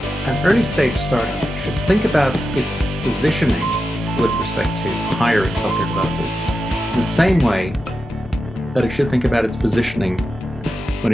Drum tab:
HH |x-x-x-x-x-x-x-x-|x-x-x-x-x-x-x-x-|x-x-x-x-x-x-x-x-|x-x-x-x-x-x-----|
SD |----o-------o---|----o-------o---|----o--o----o---|----o--o------o-|
T1 |----------------|----------------|----------------|------------o---|
BD |--------o------o|o-------o-----o-|--------o------o|o-------o-o----o|

HH |x---x---x---x---|x---x---x---x---|
SD |----r-------r---|----o-------o---|
T1 |----------------|----------------|
BD |o--o----o-------|o--o----o-----o-|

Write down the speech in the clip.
an early stage startup should think about its positioning with respect to hiring software developers in the same way that it should think about its positioning when